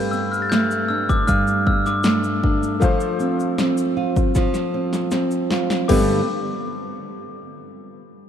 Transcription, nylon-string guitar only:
Already playing: G2 G3 G4
0.13 B3
0.52 A3
0.90 D4
1.28 G2
1.66 B3
2.05 A3
2.43 D4
2.81 F3
3.20 C4
3.59 C4
3.97 F4
4.36 F3
4.74 C4
5.12 C4
5.52 F4
5.89 G2 D3 G3 B3 D4 A4

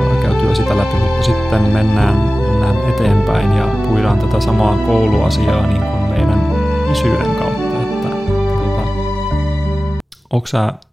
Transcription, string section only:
Already playing: A4 G5 A5
2.01 E5
4.09 G3 B5
6.18 D5 A5
8.27 B5

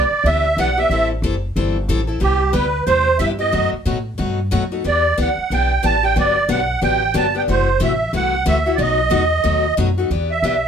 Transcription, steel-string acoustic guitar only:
0.26 E3 B3 D4 G4
0.58 E3 B3 D4 G4
0.78 B3 D4 G4
0.91 E3 G3 C4 E4 A4
1.23 E3 G3 C4 E4 A4
1.56 E3 G3 C4 E4 A4
1.89 E3 G3 C4 E4 A4
2.07 C4 E4 A4
2.20 C3 G3 B3 E4 G4
2.53 C3 G3 B3 E4 G4
2.87 C3 G3 B3 E4 G4
3.19 C3 G3 B3 E4 G4
3.39 B3 E4 G4
3.52 B2 F#3 A3 D#4 F#4
3.85 B2 F#3 A3 D#4 F#4
4.18 B2 F#3 A3 D#4 F#4
4.51 B2 F#3 A3 D#4 F#4
4.72 A3 D#4 F#4
4.84 E3 B3 D4 G4
5.17 E3 B3 D4 G4
5.51 E3 B3 D4 G4
5.83 E3 B3 D4 G4
6.03 B3 D4 G4
6.16 D3 F#3 B3 D4 G4
6.49 D3 F#3 B3 D4 G4
6.81 D3 F#3 B3 D4 G4
7.14 D3 F#3 B3 D4 G4
7.34 B3 D4 G4
7.48 C3 E3 A3 E4 F#4
7.80 C3 E3 A3 E4 F#4
8.13 C3 E3 A3 E4 F#4
8.46 C3 E3 A3 E4 F#4
8.66 A3 E4 F#4
8.78 B2 F#3 A3 D#4 F#4
9.10 B2 F#3 A3 D#4 F#4
9.44 B2 F#3 A3 D#4 F#4
9.77 B2 F#3 A3 D#4 F#4
9.98 A3 D#4 F#4
10.11 E3 B3 D4 G4
10.44 E3 B3 D4 G4

